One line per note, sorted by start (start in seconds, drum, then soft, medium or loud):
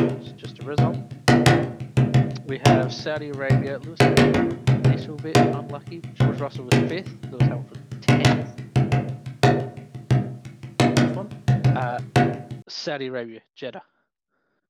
0.09 high conga soft
0.26 high conga soft
0.44 high conga soft
0.61 high conga soft
0.78 high conga medium
0.94 high conga soft
1.11 high conga soft
1.28 high conga loud
1.46 high conga loud
1.46 low conga medium
1.63 high conga soft
1.80 high conga soft
1.97 high conga medium
2.14 high conga medium
2.31 high conga soft
2.49 high conga soft
2.65 high conga loud
2.83 high conga soft
2.99 high conga soft
3.16 high conga soft
3.34 high conga soft
3.50 high conga medium
3.67 high conga soft
3.84 high conga soft
4.00 high conga loud
4.17 high conga loud
4.17 low conga medium
4.34 high conga soft
4.34 low conga medium
4.51 high conga soft
4.67 high conga medium
4.84 high conga medium
5.02 high conga soft
5.18 high conga soft
5.35 high conga loud
5.53 high conga soft
5.69 high conga soft
5.87 high conga soft
6.04 high conga soft
6.20 high conga medium
6.38 high conga soft
6.55 high conga soft
6.72 high conga medium
6.89 high conga soft
7.06 high conga soft
7.23 high conga soft
7.40 high conga medium
7.75 high conga soft
7.92 high conga soft
8.08 high conga medium
8.25 high conga medium
8.42 high conga soft
8.58 high conga soft
8.76 high conga medium
8.92 high conga medium
9.09 high conga soft
9.26 high conga soft
9.43 high conga loud
9.60 high conga soft
9.77 high conga soft
9.95 high conga soft
10.11 high conga medium
10.45 high conga soft
10.63 high conga soft
10.80 high conga medium
10.97 high conga medium
11.14 high conga soft
11.31 high conga soft
11.48 high conga medium
11.64 high conga medium
11.82 high conga soft
11.99 high conga soft
12.16 high conga medium
12.33 high conga soft
12.51 high conga soft